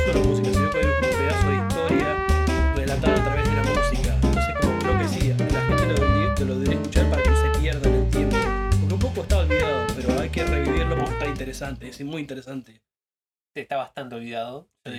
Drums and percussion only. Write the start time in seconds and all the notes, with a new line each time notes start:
0.05 snare
0.13 snare, ride
0.24 ride
0.43 snare
0.53 hi-hat pedal, ride
0.72 ride
0.83 ride
1.02 snare
1.12 hi-hat pedal, ride
1.30 snare, ride
1.41 ride
1.70 hi-hat pedal, ride
1.89 ride
1.99 ride
2.29 snare, hi-hat pedal, ride
2.47 snare, ride
2.76 kick, ride
2.87 snare, hi-hat pedal, ride
3.05 kick, ride
3.16 ride
3.35 kick
3.45 hi-hat pedal, ride
3.64 snare, ride
3.74 ride
3.93 snare
4.04 hi-hat pedal, ride
4.22 snare, ride
4.33 ride
4.62 hi-hat pedal, ride
4.80 ride
5.02 snare
5.11 snare
5.20 hi-hat pedal, ride
5.39 ride
5.49 snare, ride
5.68 kick
5.78 hi-hat pedal, ride
5.96 kick, ride
6.26 kick
6.36 hi-hat pedal, ride
6.65 ride
6.84 ride
6.95 hi-hat pedal, ride
7.13 ride
7.25 ride
7.54 hi-hat pedal, ride
7.72 ride
7.84 ride
8.12 hi-hat pedal, ride
8.31 snare, ride
8.42 ride
8.72 hi-hat pedal, ride
8.90 ride
9.01 ride
9.30 hi-hat pedal, ride
9.60 ride
9.88 hi-hat pedal, ride
9.99 snare
10.08 snare
10.18 ride
10.36 snare
10.47 hi-hat pedal, ride
10.65 ride
10.77 ride
11.06 hi-hat pedal, ride
11.24 ride
11.36 ride
11.65 hi-hat pedal, ride
11.94 ride
12.13 snare
12.23 hi-hat pedal, ride